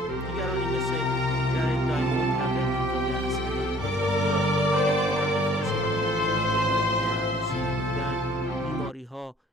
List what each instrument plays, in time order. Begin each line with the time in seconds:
Already playing: harp F3 C4 F4 A4 C5 F5 A5 C6, viola section A4, flute C6
0.09 double bass section C2, cello section C3, harp C3, french horn section F3 G4, viola section G4, oboe A#4, violin section A#4 A#5, flute A#5
0.33 harp C4
0.56 harp G4
0.80 harp F5
1.02 viola section F4, harp G5
1.25 harp C5
1.48 harp G4
1.71 harp F4
1.93 harp G3, oboe A4, violin section A4 A5, flute A5
2.17 harp C4
2.38 oboe G4, harp G4, violin section G4 G5, flute G5
2.63 harp F5
2.86 viola section G4, harp G5
3.09 harp C5
3.33 harp G4, viola section A4
3.57 harp F4
3.80 double bass section G1, harp G2, cello section G2, french horn section D3 A#4, viola section A#4, oboe D5, violin section D5 D6, flute D6
4.04 harp A#3
4.26 harp G4
4.50 harp D5
4.72 viola section C5, harp G5
4.95 harp A#4
5.17 harp G4, viola section A#4
5.40 harp D4
5.62 double bass section A1, harp A2, cello section A2, french horn section F3 C5, viola section A4, oboe C5, violin section C5 C6, flute C6
5.85 harp C4
6.31 harp F5
6.55 viola section C5
7.02 harp F4, viola section E5
7.27 harp C4
7.50 double bass section C2, harp C3, cello section C3, viola section F4, oboe A4, violin section A4 A5, flute A5
7.74 timpani C3, harp C4
7.81 timpani C3
7.90 timpani C3
7.98 timpani C3
8.06 timpani C3
8.14 timpani C3
8.22 timpani C3, harp F5
8.29 timpani C3
8.37 timpani C3
8.47 oboe G4, violin section G4 G5, flute G5, harp C6
8.53 timpani C3
8.61 timpani C3
8.67 timpani C3
8.72 timpani C3, harp C5
8.83 timpani C3